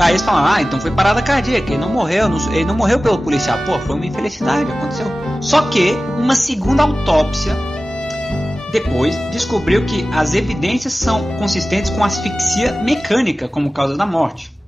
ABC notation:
X:1
M:4/4
L:1/16
Q:1/4=110
K:Gm
V:1 name="Violin"
=e2 d2 e2 ^c e3 d2 c2 A2 | A4 z2 B2 d4 z2 A2 | B2 A2 G2 A2 B6 z2 | [K:G] B2 d2 d4 e6 d2 |
e4 B8- B2 z2 | c2 e2 e4 f6 e2 |]
V:2 name="Bandoneon"
[Gg]2 [^F^f]2 [Gg]2 [=E=e] [Gg]3 [Ff]2 [Ee]2 [^C^c]2 | [Dd]4 z2 [Dd]2 [^F^f]4 z2 [Cc]2 | [Dd]2 [Cc]2 [B,B]2 [Cc]2 [Dd]6 z2 | [K:G] z16 |
z16 | z16 |]
V:3 name="Grand piano" clef=bass
[A,,,A,,=E,A,^CG]6 [=E,,,=E,,E,A,CG]6 [A,,,A,,E,A,CG]2 z2 | [D,,D,A,C^F]6 [A,,,A,,D,A,CF]6 [D,,D,A,CF]2 z2 | [G,,,G,,D,G,B,G]6 [D,,D,G,B,G]6 [G,,,G,,D,G,B,G]2 z2 | [K:G] [G,,,G,,D,G,B,G]6 [D,,D,G,B,G]6 [G,,,G,,D,G,B,G]2 z2 |
[E,,E,G,B,G]6 [B,,,B,,E,G,B,G]6 [E,,E,G,B,G]2 z2 | [E,,E,G,CG]6 [E,,E,G,CG]6 [E,,E,G,CG]2 z2 |]
V:4 name="Upright bass" clef=bass
A,,,6 =E,,,6 A,,,2 z2 | D,,6 A,,,6 D,,2 z2 | z16 | [K:G] G,,,6 D,,6 G,,,2 z2 |
E,,6 B,,,6 E,,2 z2 | E,,6 E,,6 E,,2 z2 |]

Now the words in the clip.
Aí eles falam, ah, então foi parada cardíaca, ele não morreu, não- ele não morreu pelo policial. Pô, foi uma infelicidade, aconteceu. Só que uma segunda autópsia depois descobriu que as evidências são consistentes com asfixia mecânica como causa da morte.